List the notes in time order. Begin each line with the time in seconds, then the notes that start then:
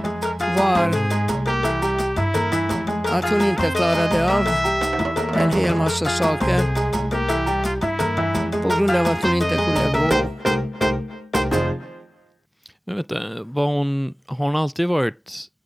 Already playing: F2
0.04 G#3 G#4 G#5, cowbell, high conga, maracas
0.22 A#4, cowbell, high conga, low agogo, maracas
0.39 F4 G#4 F5 F6, cowbell, high conga, maracas
0.57 cowbell, high conga, low timbale, low agogo, maracas
0.75 G#2 C4 G#4 C5 C6, cowbell, high conga, low agogo, maracas
0.93 G#4, cowbell, high conga, maracas
1.10 G#3 G#4 G#5, cowbell, high conga, low agogo, maracas
1.28 C2, cowbell, high conga, low timbale, low agogo, maracas
1.46 A#3 G4 A#4 A#5, cowbell, maracas
1.63 E3 E4 E5, cowbell, high conga, low agogo, maracas
1.82 G3 G4 G5, high conga, low agogo, maracas
1.99 cowbell, high conga, low timbale, maracas
2.16 G2 E4 E5 E6, cowbell, high conga, low agogo, maracas
2.34 A#3 A#4 A#5, cowbell, high conga, low conga, low agogo, maracas
2.52 E3 E4 E5, cowbell, high conga, low conga, maracas
2.69 F2, cowbell, high conga, low timbale, low agogo, maracas
2.87 G#3 G#4 G#5, cowbell, high conga, maracas
3.04 A#4, cowbell, high conga, low agogo, maracas
3.22 F4 G#4 F5 F6, cowbell, high conga
3.40 cowbell, high conga, low timbale, low agogo, maracas
3.57 F2 C4 C5 C6, cowbell, high conga, low agogo, maracas
3.75 D#5, cowbell, high conga, maracas
3.93 G#3 G#4 G#5, cowbell, high conga, low agogo, maracas
4.11 C2, cowbell, high conga, low timbale, low agogo, maracas
4.28 A#3 A#4 E5 A#5, cowbell, maracas
4.46 E3 E4 E5, cowbell, high conga, low agogo, maracas
4.64 G3 G4 G5, high conga, low agogo, maracas
4.81 cowbell, high conga, high timbale, maracas
4.93 high timbale
4.99 E2 E4 E5 E6, cowbell, high conga, low agogo, maracas
5.05 low timbale
5.16 A#3 A#4 A#5, cowbell, high conga, low conga, low timbale, low agogo, maracas
5.29 low timbale
5.33 E3 E4 E5, cowbell, high conga
5.40 low timbale
5.51 F2, cowbell, low conga, low timbale, low agogo, maracas
5.64 low timbale
5.69 G#3 G#4 G#5, cowbell, low conga, maracas
5.76 low timbale
5.86 A#4, cowbell, high conga, low agogo, maracas
6.05 F4 G#4 F5 F6, cowbell, high conga, maracas
6.22 cowbell, high conga, low timbale, low agogo, maracas
6.40 C2 C4 G#4 C5 C6, cowbell, high conga, low agogo, maracas
6.58 G#4, cowbell, high conga, maracas
6.75 G#3 G#4 G#5, cowbell, high conga, low agogo, maracas
6.93 C2, cowbell, high conga, low timbale, low agogo, maracas
7.11 A#3 G4 A#4 A#5, cowbell, high conga, maracas
7.29 E3 E4 E5, cowbell, high conga, low agogo, maracas
7.46 G3 G4 G5, high conga, low agogo, maracas
7.64 F4, cowbell, high conga, low timbale, maracas
7.81 G2 E4 E5 E6, cowbell, high conga, low agogo, maracas
7.99 A#3 A#4 A#5, cowbell, high conga, low conga, low agogo, maracas
8.17 E3 E4 E5, cowbell, high conga, low conga
8.35 F2, cowbell, high conga, low timbale, low agogo, maracas
8.52 G#3 G#4 G#5, cowbell, high conga, maracas
8.70 A#4, cowbell, high conga, low agogo, maracas
8.88 F4 G#4 F5 F6, cowbell, high conga, maracas
9.05 cowbell, high conga, low timbale, low agogo, maracas
9.23 F2 C4 C5 C6, cowbell, high conga, low agogo, maracas
9.40 D#5, cowbell, high conga, maracas
9.58 G#3 G#4 G#5, cowbell, high conga, low agogo
9.76 C2, cowbell, high conga, low timbale, low agogo, maracas
9.94 A#3 A#4 E5 A#5, cowbell, high conga, maracas
10.10 C2 G4 A#4 C5, cowbell, high conga, high timbale, maracas
10.45 C2 G4 A#4 C5, cowbell, high conga, high timbale, maracas
10.81 C2 G4 A#4 C5, cowbell, high conga, high timbale, maracas
11.33 C2 G4 A#4 C5, cowbell, high conga, high timbale, maracas
11.51 F1 F3 C4 D#4 F4 G#4 C5, low bongo, low conga, low timbale, maracas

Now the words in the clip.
var att hon inte klarade av en hel massa saker på grund av att hon inte kunde gå. Jag vet inte, var hon, har hon alltid varit